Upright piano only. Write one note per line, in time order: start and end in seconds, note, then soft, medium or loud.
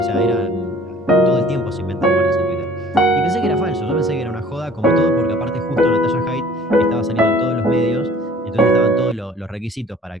0.00 1.04 F#1 soft
0.00 1.05 F#2 soft
0.00 0.14 C#4 medium
0.00 0.14 F4 medium
0.00 0.15 F#4 medium
0.00 0.12 A#4 medium
0.00 2.02 C#5 medium
0.14 1.03 C#4 medium
0.14 1.03 F4 medium
0.14 1.04 F#4 soft
0.14 1.04 A#4 medium
1.07 4.79 F#1 soft
1.07 4.79 F#2 soft
1.07 1.97 C#4 medium
1.07 1.98 F4 medium
1.07 1.98 F#4 medium
1.07 1.98 A#4 medium
2.01 2.91 C#4 medium
2.01 2.91 F4 soft
2.01 2.91 F#4 soft
2.01 2.91 C#5 medium
2.94 3.40 C#4 medium
2.94 3.40 F#4 soft
2.94 3.40 A#4 medium
3.42 3.87 C#4 medium
3.42 3.88 F#4 medium
3.42 3.88 G#4 medium
3.89 4.78 C#4 medium
3.89 4.79 F#4 medium
3.89 4.79 A#4 medium
4.83 8.55 E2 soft
4.83 8.55 E3 soft
4.83 5.72 B3 medium
4.83 5.73 E4 medium
4.83 5.73 G#4 medium
4.83 5.73 B4 medium
5.76 6.66 B3 medium
5.76 6.66 E4 medium
5.76 6.66 G#4 soft
5.76 6.66 B4 medium
6.70 7.15 B3 medium
6.70 7.15 E4 medium
6.70 7.16 G#4 medium
6.70 7.16 C#5 medium
7.17 7.62 B3 medium
7.17 7.62 E4 medium
7.17 7.62 G#4 soft
7.17 7.63 C#5 medium
7.64 8.54 B3 medium
7.64 8.54 E4 medium
7.64 8.54 G#4 medium
7.64 8.54 B4 medium
8.58 9.11 B1 soft
8.58 9.11 B2 soft
8.58 9.11 B3 medium
8.58 9.11 D#4 medium
8.58 9.11 F#4 medium
8.58 9.11 B4 medium